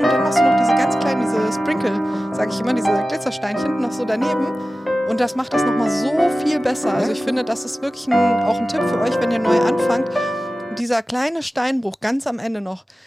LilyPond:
<<
  \new Staff \with { instrumentName = "Grand piano" } { \time 4/4 \key c \minor \tempo 4 = 90 << { ees''8 f''8 g''2~ g''8 r8 | g''4 ees''4 b'4 c''4 | d''8 e''8 fis''2~ fis''8 r8 | f''4 d''8 c''8 b'8 c''8 d''4 | } \\ { g'4 ees''2~ ees''8 r8 | ees''2 r2 | fis'4 c''2~ c''8 r8 | b'2 f'2 | } >> }
  \new Staff \with { instrumentName = "Grand piano" } { \clef bass \time 4/4 \key c \minor c16 g16 ees'16 g16 ees'16 c16 g16 ees'16 g16 ees'16 g16 ees'16 g16 c16 g16 ees'16 | c4 <g c' ees'>4 <g c' ees'>4 r4 | d4 <c' d' fis'>4 <c' d' fis'>4 r4 | g,4 <b, f g>4 <b, f g>4 r4 | }
>>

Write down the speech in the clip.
Und dann machst du noch diese ganz kleinen, diese Sprinkle, sage ich immer, diese Glitzersteinchen noch so daneben. Und das macht das nochmal so viel besser. Also Ja, ich finde, das ist wirklich ein, auch ein Tipp für euch, wenn ihr neu anfangt. Dieser kleine Steinbruch ganz am Ende noch,